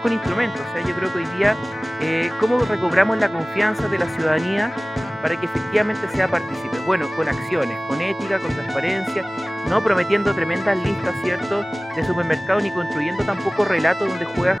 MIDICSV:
0, 0, Header, 1, 3, 480
1, 0, Start_track
1, 0, Key_signature, 3, "major"
1, 0, Tempo, 392157
1, 311, Time_signature, 6, 3, 24, 8
1, 17845, End_track
2, 0, Start_track
2, 0, Title_t, "Bagpipes"
2, 0, Program_c, 0, 109
2, 0, Note_on_c, 0, 45, 89
2, 0, Note_on_c, 0, 57, 89
2, 0, Note_on_c, 0, 64, 89
2, 71, Note_on_c, 0, 62, 95
2, 278, Note_off_c, 0, 62, 0
2, 278, Note_off_c, 0, 64, 0
2, 278, Note_on_c, 0, 64, 96
2, 319, Note_off_c, 0, 64, 0
2, 319, Note_on_c, 0, 61, 96
2, 669, Note_off_c, 0, 61, 0
2, 669, Note_on_c, 0, 59, 95
2, 790, Note_off_c, 0, 59, 0
2, 790, Note_on_c, 0, 62, 90
2, 1034, Note_off_c, 0, 62, 0
2, 1034, Note_on_c, 0, 61, 90
2, 1505, Note_off_c, 0, 57, 0
2, 1505, Note_off_c, 0, 61, 0
2, 1505, Note_on_c, 0, 57, 84
2, 1745, Note_off_c, 0, 57, 0
2, 1745, Note_on_c, 0, 61, 92
2, 2105, Note_off_c, 0, 61, 0
2, 2105, Note_on_c, 0, 59, 86
2, 2228, Note_off_c, 0, 59, 0
2, 2228, Note_on_c, 0, 57, 84
2, 2465, Note_off_c, 0, 57, 0
2, 2465, Note_on_c, 0, 59, 88
2, 2818, Note_off_c, 0, 59, 0
2, 2818, Note_on_c, 0, 61, 91
2, 2942, Note_off_c, 0, 61, 0
2, 2942, Note_on_c, 0, 62, 93
2, 3181, Note_off_c, 0, 62, 0
2, 3181, Note_on_c, 0, 64, 92
2, 3542, Note_off_c, 0, 64, 0
2, 3542, Note_on_c, 0, 61, 83
2, 3662, Note_off_c, 0, 61, 0
2, 3662, Note_on_c, 0, 61, 88
2, 3909, Note_off_c, 0, 61, 0
2, 3909, Note_on_c, 0, 64, 92
2, 4086, Note_off_c, 0, 64, 0
2, 4086, Note_on_c, 0, 66, 95
2, 4141, Note_off_c, 0, 66, 0
2, 4141, Note_on_c, 0, 64, 95
2, 4381, Note_off_c, 0, 64, 0
2, 4381, Note_on_c, 0, 57, 84
2, 4553, Note_off_c, 0, 57, 0
2, 4553, Note_on_c, 0, 62, 70
2, 4633, Note_off_c, 0, 62, 0
2, 4633, Note_on_c, 0, 61, 89
2, 4946, Note_off_c, 0, 61, 0
2, 4946, Note_on_c, 0, 64, 83
2, 4992, Note_off_c, 0, 64, 0
2, 4992, Note_on_c, 0, 59, 83
2, 5109, Note_off_c, 0, 59, 0
2, 5109, Note_on_c, 0, 57, 80
2, 5267, Note_off_c, 0, 57, 0
2, 5267, Note_on_c, 0, 61, 64
2, 5346, Note_off_c, 0, 61, 0
2, 5346, Note_on_c, 0, 59, 83
2, 5774, Note_off_c, 0, 59, 0
2, 5774, Note_on_c, 0, 64, 81
2, 5817, Note_off_c, 0, 64, 0
2, 5817, Note_on_c, 0, 61, 81
2, 6071, Note_off_c, 0, 61, 0
2, 6071, Note_on_c, 0, 57, 75
2, 6158, Note_off_c, 0, 57, 0
2, 6158, Note_on_c, 0, 55, 61
2, 6231, Note_off_c, 0, 55, 0
2, 6231, Note_on_c, 0, 57, 80
2, 7462, Note_off_c, 0, 57, 0
2, 7462, Note_on_c, 0, 71, 80
2, 7516, Note_off_c, 0, 71, 0
2, 7516, Note_on_c, 0, 69, 80
2, 7691, Note_off_c, 0, 69, 0
2, 7691, Note_on_c, 0, 74, 64
2, 7749, Note_off_c, 0, 74, 0
2, 7749, Note_on_c, 0, 73, 79
2, 7937, Note_off_c, 0, 73, 0
2, 7937, Note_on_c, 0, 76, 65
2, 7997, Note_off_c, 0, 76, 0
2, 7997, Note_on_c, 0, 74, 85
2, 8233, Note_off_c, 0, 74, 0
2, 8233, Note_on_c, 0, 76, 93
2, 8470, Note_off_c, 0, 76, 0
2, 8470, Note_on_c, 0, 73, 94
2, 8713, Note_off_c, 0, 73, 0
2, 8713, Note_on_c, 0, 74, 90
2, 8810, Note_off_c, 0, 74, 0
2, 8810, Note_on_c, 0, 76, 71
2, 8858, Note_off_c, 0, 76, 0
2, 8858, Note_on_c, 0, 74, 71
2, 8946, Note_off_c, 0, 74, 0
2, 8946, Note_on_c, 0, 73, 90
2, 10097, Note_off_c, 0, 73, 0
2, 10097, Note_on_c, 0, 76, 83
2, 10143, Note_off_c, 0, 76, 0
2, 10143, Note_on_c, 0, 69, 83
2, 10344, Note_off_c, 0, 69, 0
2, 10344, Note_on_c, 0, 71, 87
2, 10389, Note_off_c, 0, 71, 0
2, 10389, Note_on_c, 0, 69, 87
2, 10590, Note_off_c, 0, 69, 0
2, 10590, Note_on_c, 0, 81, 104
2, 10630, Note_off_c, 0, 81, 0
2, 10630, Note_on_c, 0, 78, 104
2, 11105, Note_off_c, 0, 78, 0
2, 11105, Note_on_c, 0, 76, 96
2, 11300, Note_off_c, 0, 76, 0
2, 11300, Note_on_c, 0, 78, 95
2, 11347, Note_off_c, 0, 78, 0
2, 11347, Note_on_c, 0, 76, 95
2, 11533, Note_off_c, 0, 76, 0
2, 11534, Note_on_c, 0, 78, 92
2, 11587, Note_off_c, 0, 78, 0
2, 11587, Note_on_c, 0, 73, 92
2, 11826, Note_off_c, 0, 73, 0
2, 11826, Note_on_c, 0, 74, 92
2, 12066, Note_off_c, 0, 74, 0
2, 12066, Note_on_c, 0, 76, 101
2, 12560, Note_off_c, 0, 76, 0
2, 12560, Note_on_c, 0, 73, 98
2, 12980, Note_off_c, 0, 73, 0
2, 12980, Note_on_c, 0, 76, 99
2, 13034, Note_off_c, 0, 76, 0
2, 13034, Note_on_c, 0, 73, 99
2, 13276, Note_off_c, 0, 73, 0
2, 13276, Note_on_c, 0, 69, 90
2, 13457, Note_off_c, 0, 69, 0
2, 13457, Note_on_c, 0, 76, 94
2, 13506, Note_off_c, 0, 76, 0
2, 13506, Note_on_c, 0, 73, 94
2, 13752, Note_off_c, 0, 73, 0
2, 13752, Note_on_c, 0, 74, 90
2, 13939, Note_off_c, 0, 74, 0
2, 13939, Note_on_c, 0, 78, 101
2, 13983, Note_off_c, 0, 78, 0
2, 13983, Note_on_c, 0, 76, 101
2, 14222, Note_off_c, 0, 76, 0
2, 14222, Note_on_c, 0, 78, 97
2, 14464, Note_off_c, 0, 78, 0
2, 14464, Note_on_c, 0, 79, 105
2, 14568, Note_off_c, 0, 79, 0
2, 14568, Note_on_c, 0, 85, 78
2, 14610, Note_off_c, 0, 85, 0
2, 14610, Note_on_c, 0, 83, 78
2, 14690, Note_off_c, 0, 83, 0
2, 14690, Note_on_c, 0, 81, 102
2, 16091, Note_off_c, 0, 81, 0
2, 16091, Note_on_c, 0, 83, 86
2, 16143, Note_on_c, 0, 69, 86
2, 16144, Note_off_c, 0, 83, 0
2, 16318, Note_off_c, 0, 69, 0
2, 16318, Note_on_c, 0, 76, 98
2, 16368, Note_off_c, 0, 76, 0
2, 16368, Note_on_c, 0, 73, 98
2, 16548, Note_off_c, 0, 73, 0
2, 16548, Note_on_c, 0, 76, 100
2, 16599, Note_off_c, 0, 76, 0
2, 16599, Note_on_c, 0, 74, 100
2, 16839, Note_off_c, 0, 74, 0
2, 16839, Note_on_c, 0, 76, 107
2, 17199, Note_off_c, 0, 76, 0
2, 17199, Note_on_c, 0, 73, 104
2, 17320, Note_off_c, 0, 73, 0
2, 17320, Note_on_c, 0, 71, 92
2, 17560, Note_off_c, 0, 71, 0
2, 17560, Note_on_c, 0, 69, 77
2, 17845, Note_off_c, 0, 45, 0
2, 17845, Note_off_c, 0, 69, 0
2, 17845, End_track
3, 0, Start_track
3, 0, Title_t, "Drums"
3, 72, Note_on_c, 9, 38, 73
3, 195, Note_off_c, 9, 38, 0
3, 312, Note_on_c, 9, 35, 58
3, 312, Note_on_c, 9, 38, 96
3, 435, Note_off_c, 9, 35, 0
3, 435, Note_off_c, 9, 38, 0
3, 675, Note_on_c, 9, 38, 73
3, 797, Note_off_c, 9, 38, 0
3, 917, Note_on_c, 9, 38, 26
3, 1034, Note_off_c, 9, 38, 0
3, 1034, Note_on_c, 9, 35, 49
3, 1034, Note_on_c, 9, 38, 85
3, 1156, Note_off_c, 9, 35, 0
3, 1156, Note_off_c, 9, 38, 0
3, 1273, Note_on_c, 9, 38, 70
3, 1396, Note_off_c, 9, 38, 0
3, 1514, Note_on_c, 9, 38, 63
3, 1637, Note_off_c, 9, 38, 0
3, 1752, Note_on_c, 9, 35, 55
3, 1752, Note_on_c, 9, 38, 85
3, 1874, Note_off_c, 9, 35, 0
3, 1874, Note_off_c, 9, 38, 0
3, 1993, Note_on_c, 9, 38, 69
3, 2115, Note_off_c, 9, 38, 0
3, 2234, Note_on_c, 9, 38, 78
3, 2357, Note_off_c, 9, 38, 0
3, 2474, Note_on_c, 9, 38, 89
3, 2596, Note_off_c, 9, 38, 0
3, 2714, Note_on_c, 9, 38, 77
3, 2836, Note_off_c, 9, 38, 0
3, 2953, Note_on_c, 9, 38, 80
3, 3075, Note_off_c, 9, 38, 0
3, 3193, Note_on_c, 9, 35, 61
3, 3193, Note_on_c, 9, 38, 100
3, 3316, Note_off_c, 9, 35, 0
3, 3316, Note_off_c, 9, 38, 0
3, 3553, Note_on_c, 9, 38, 76
3, 3676, Note_off_c, 9, 38, 0
3, 3797, Note_on_c, 9, 38, 27
3, 3914, Note_off_c, 9, 38, 0
3, 3914, Note_on_c, 9, 38, 100
3, 4037, Note_off_c, 9, 38, 0
3, 4155, Note_on_c, 9, 38, 78
3, 4278, Note_off_c, 9, 38, 0
3, 4396, Note_on_c, 9, 38, 76
3, 4518, Note_off_c, 9, 38, 0
3, 4638, Note_on_c, 9, 35, 64
3, 4638, Note_on_c, 9, 38, 94
3, 4758, Note_off_c, 9, 38, 0
3, 4758, Note_on_c, 9, 38, 31
3, 4760, Note_off_c, 9, 35, 0
3, 4877, Note_off_c, 9, 38, 0
3, 4877, Note_on_c, 9, 38, 78
3, 4998, Note_off_c, 9, 38, 0
3, 4998, Note_on_c, 9, 38, 29
3, 5119, Note_off_c, 9, 38, 0
3, 5119, Note_on_c, 9, 38, 79
3, 5241, Note_off_c, 9, 38, 0
3, 5357, Note_on_c, 9, 38, 94
3, 5479, Note_off_c, 9, 38, 0
3, 5601, Note_on_c, 9, 38, 81
3, 5723, Note_off_c, 9, 38, 0
3, 5837, Note_on_c, 9, 38, 78
3, 5960, Note_off_c, 9, 38, 0
3, 6073, Note_on_c, 9, 35, 58
3, 6073, Note_on_c, 9, 38, 105
3, 6196, Note_off_c, 9, 35, 0
3, 6196, Note_off_c, 9, 38, 0
3, 6431, Note_on_c, 9, 38, 73
3, 6554, Note_off_c, 9, 38, 0
3, 6674, Note_on_c, 9, 38, 28
3, 6792, Note_off_c, 9, 38, 0
3, 6792, Note_on_c, 9, 35, 52
3, 6792, Note_on_c, 9, 38, 98
3, 6914, Note_off_c, 9, 35, 0
3, 6914, Note_off_c, 9, 38, 0
3, 7029, Note_on_c, 9, 38, 72
3, 7152, Note_off_c, 9, 38, 0
3, 7269, Note_on_c, 9, 38, 69
3, 7391, Note_off_c, 9, 38, 0
3, 7514, Note_on_c, 9, 35, 59
3, 7514, Note_on_c, 9, 38, 99
3, 7636, Note_off_c, 9, 35, 0
3, 7636, Note_off_c, 9, 38, 0
3, 7752, Note_on_c, 9, 38, 74
3, 7874, Note_off_c, 9, 38, 0
3, 7990, Note_on_c, 9, 38, 71
3, 8113, Note_off_c, 9, 38, 0
3, 8232, Note_on_c, 9, 38, 89
3, 8355, Note_off_c, 9, 38, 0
3, 8592, Note_on_c, 9, 38, 69
3, 8714, Note_off_c, 9, 38, 0
3, 8831, Note_on_c, 9, 38, 25
3, 8949, Note_off_c, 9, 38, 0
3, 8949, Note_on_c, 9, 35, 56
3, 8949, Note_on_c, 9, 38, 82
3, 9071, Note_off_c, 9, 35, 0
3, 9071, Note_off_c, 9, 38, 0
3, 9192, Note_on_c, 9, 38, 26
3, 9312, Note_off_c, 9, 38, 0
3, 9312, Note_on_c, 9, 38, 65
3, 9434, Note_off_c, 9, 38, 0
3, 9672, Note_on_c, 9, 38, 91
3, 9795, Note_off_c, 9, 38, 0
3, 10030, Note_on_c, 9, 38, 73
3, 10152, Note_off_c, 9, 38, 0
3, 10270, Note_on_c, 9, 38, 26
3, 10392, Note_off_c, 9, 38, 0
3, 10392, Note_on_c, 9, 35, 58
3, 10392, Note_on_c, 9, 38, 98
3, 10515, Note_off_c, 9, 35, 0
3, 10515, Note_off_c, 9, 38, 0
3, 10635, Note_on_c, 9, 38, 74
3, 10757, Note_off_c, 9, 38, 0
3, 10871, Note_on_c, 9, 38, 79
3, 10993, Note_off_c, 9, 38, 0
3, 11109, Note_on_c, 9, 38, 91
3, 11231, Note_off_c, 9, 38, 0
3, 11472, Note_on_c, 9, 38, 75
3, 11595, Note_off_c, 9, 38, 0
3, 11714, Note_on_c, 9, 38, 25
3, 11828, Note_off_c, 9, 38, 0
3, 11828, Note_on_c, 9, 35, 60
3, 11828, Note_on_c, 9, 38, 88
3, 11951, Note_off_c, 9, 35, 0
3, 11951, Note_off_c, 9, 38, 0
3, 12068, Note_on_c, 9, 38, 26
3, 12190, Note_off_c, 9, 38, 0
3, 12190, Note_on_c, 9, 38, 71
3, 12313, Note_off_c, 9, 38, 0
3, 12551, Note_on_c, 9, 35, 55
3, 12551, Note_on_c, 9, 38, 94
3, 12673, Note_off_c, 9, 35, 0
3, 12673, Note_off_c, 9, 38, 0
3, 12911, Note_on_c, 9, 38, 80
3, 13033, Note_off_c, 9, 38, 0
3, 13154, Note_on_c, 9, 38, 27
3, 13274, Note_off_c, 9, 38, 0
3, 13274, Note_on_c, 9, 35, 68
3, 13274, Note_on_c, 9, 38, 105
3, 13396, Note_off_c, 9, 35, 0
3, 13396, Note_off_c, 9, 38, 0
3, 13510, Note_on_c, 9, 38, 85
3, 13632, Note_off_c, 9, 38, 0
3, 13754, Note_on_c, 9, 38, 90
3, 13876, Note_off_c, 9, 38, 0
3, 13993, Note_on_c, 9, 38, 103
3, 14115, Note_off_c, 9, 38, 0
3, 14353, Note_on_c, 9, 38, 83
3, 14475, Note_off_c, 9, 38, 0
3, 14596, Note_on_c, 9, 38, 32
3, 14713, Note_off_c, 9, 38, 0
3, 14713, Note_on_c, 9, 35, 71
3, 14713, Note_on_c, 9, 38, 103
3, 14835, Note_off_c, 9, 35, 0
3, 14835, Note_off_c, 9, 38, 0
3, 14954, Note_on_c, 9, 38, 29
3, 15076, Note_off_c, 9, 38, 0
3, 15076, Note_on_c, 9, 38, 81
3, 15199, Note_off_c, 9, 38, 0
3, 15434, Note_on_c, 9, 38, 100
3, 15556, Note_off_c, 9, 38, 0
3, 15791, Note_on_c, 9, 38, 73
3, 15914, Note_off_c, 9, 38, 0
3, 16034, Note_on_c, 9, 38, 28
3, 16150, Note_off_c, 9, 38, 0
3, 16150, Note_on_c, 9, 35, 57
3, 16150, Note_on_c, 9, 38, 88
3, 16272, Note_off_c, 9, 35, 0
3, 16272, Note_off_c, 9, 38, 0
3, 16390, Note_on_c, 9, 38, 76
3, 16512, Note_off_c, 9, 38, 0
3, 16629, Note_on_c, 9, 38, 83
3, 16752, Note_off_c, 9, 38, 0
3, 16871, Note_on_c, 9, 38, 98
3, 16994, Note_off_c, 9, 38, 0
3, 17111, Note_on_c, 9, 38, 32
3, 17232, Note_off_c, 9, 38, 0
3, 17232, Note_on_c, 9, 38, 85
3, 17354, Note_off_c, 9, 38, 0
3, 17471, Note_on_c, 9, 38, 30
3, 17587, Note_off_c, 9, 38, 0
3, 17587, Note_on_c, 9, 35, 72
3, 17587, Note_on_c, 9, 38, 102
3, 17709, Note_off_c, 9, 35, 0
3, 17709, Note_off_c, 9, 38, 0
3, 17845, End_track
0, 0, End_of_file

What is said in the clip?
con instrumentos, o sea, yo creo que hoy día, eh, ¿cómo recobramos la confianza de la ciudadanía para que efectivamente sea partícipe? Bueno, con acciones, con ética, con transparencia, no prometiendo tremendas listas, ¿cierto?, de supermercado, ni construyendo tampoco relatos donde juegas